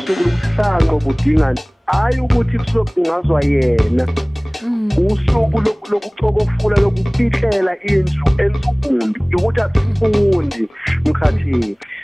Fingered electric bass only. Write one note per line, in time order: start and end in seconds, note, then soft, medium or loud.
0.25 0.42 A#1 loud
0.43 0.77 A1 medium
0.80 1.14 A1 medium
1.19 1.52 A#1 medium
1.93 2.26 C2 medium
2.30 2.64 A#1 medium
2.67 2.85 A1 medium
3.24 3.40 D2 loud
3.42 3.76 D2 medium
3.79 4.17 E2 loud
4.17 4.50 D2 medium
4.92 5.25 C2 medium
5.28 5.62 D2 loud
6.21 6.38 C2 medium
6.39 6.73 A#1 medium
6.77 7.11 A#1 loud
7.14 7.48 C2 medium
7.89 8.23 D2 medium
8.27 8.60 C2 loud
8.64 8.81 C2 medium
9.20 9.37 F1 loud
9.38 9.72 F1 medium
9.76 10.09 G1 medium
10.14 10.47 F1 medium
10.88 11.21 E1 medium
11.25 11.59 F1 loud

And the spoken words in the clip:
suku lokuthi sanqoba udingana hayi ukuthi kusuke kungazwa yena. Usuku loku- lokucokofula lokuphihlela indlu ensukundi ukuthi asifundi mkhathini